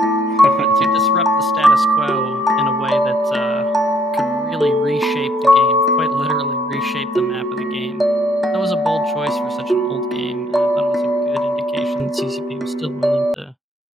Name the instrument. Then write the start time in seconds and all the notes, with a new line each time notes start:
music box
Already playing: E4
0.00 A3 A5
0.39 C#6
0.44 C#5
0.84 A3
1.26 A5
1.64 A3 D6
2.08 G4
2.47 A3 A5
2.89 D5 B5
3.35 A3
3.75 A5
4.17 B3 A5
4.61 A4
5.02 B3 B5
5.45 C#5 C#6
5.88 B3
6.30 B5
6.73 A3
7.15 F#4
7.57 A3
8.00 D5
8.43 A3 F#5
8.86 A5
9.27 B3 B5
9.70 F#4
10.11 B3
10.54 D5 B5
10.94 B3
11.37 B5
11.77 B3
12.18 G4
12.61 B3
13.03 D5